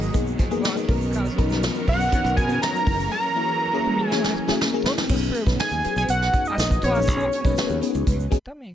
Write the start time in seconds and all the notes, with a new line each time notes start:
Already playing: B2 D#3 F#3 G#3 A#3 B3 D#4 G#4 D#5
0.02 shaker
0.13 B1 F#3 A#3 B3 D#4 G#4, kick, closed hi-hat, shaker
0.27 shaker
0.39 kick, closed hi-hat, shaker
0.50 F#3 A#3 B3 D#4 G#4, shaker
0.64 snare, closed hi-hat, shaker
0.75 F#3 A#3 B3 D#4 G#4, shaker
0.87 B1 F#3 B3 C#4 D#4 A#4, kick, open hi-hat
1.01 shaker
1.13 closed hi-hat, shaker
1.25 shaker
1.37 B1 F#3 B3 C#4 D#4 A#4, kick, closed hi-hat
1.50 snare, shaker
1.63 snare, closed hi-hat, shaker
1.74 F#3 B3 C#4 D#4 A#4, shaker
1.88 B1 F#5, kick, open hi-hat
2.01 shaker
2.11 F#3 B3 C#4 D#4 C#5, kick, closed hi-hat, shaker
2.24 B1, shaker
2.37 B2 G#5, kick, closed hi-hat, shaker
2.48 F#3 B3 C#4 D#4 A#4, shaker
2.62 A#5, snare, closed hi-hat, shaker
2.73 F#3 B3 C#4 D#4 F#4, shaker
2.85 F#1 E3 F#3 A#3 C#4 E4 G#4, kick, open hi-hat
3.00 shaker
3.12 A#5
3.35 F#3 A#3 C#4 E4 G#4
3.73 F#3 A#3 C#4 E4 G#4
4.08 F#3 A#3 C#4 E4 G#4 G#5, snare
4.24 snare
4.47 F#3 A#3 C#4 E4 G#4, snare
4.61 snare
4.73 F#3 A#3 C#4 E4 G#4
4.86 snare
4.98 snare
5.09 B1 F#3 B3 C#4 D#4 G#4, kick, crash, shaker
5.23 shaker
5.34 closed hi-hat, shaker
5.46 B1 F#3 B3 C#4 D#4 B4, kick, snare, shaker
5.59 G#5, snare, closed hi-hat, shaker
5.71 D#2, shaker
5.84 F#3 B3 C#4 D#4 F#4, closed hi-hat, shaker
5.91 G#4
5.96 B1 G#5, shaker
6.08 B1 F#5, closed hi-hat, shaker
6.22 snare, shaker
6.33 F#3 B3 C#4 D#4 G#4, kick, closed hi-hat, shaker
6.45 D#5, shaker
6.58 A#1, snare, closed hi-hat, shaker
6.71 kick, shaker
6.83 A#1 C#5, closed hi-hat, shaker
6.95 F#3 B3 C#4 D#4 G#4, shaker
7.07 B1 F#3 B3 C#4 D#4 G#4, kick, closed hi-hat, shaker
7.20 shaker
7.32 closed hi-hat, shaker
7.45 B1 F#3 B3 C#4 D#4 B4, kick, shaker
7.57 snare, closed hi-hat, shaker
7.69 D#2, shaker
7.81 F#3 B3 C#4 D#4 G#4, closed hi-hat, shaker
7.95 C#2, shaker
8.07 C#2, kick, closed hi-hat, shaker
8.20 shaker
8.31 F#3 B3 C#4 D#4 G#4, kick, closed hi-hat, shaker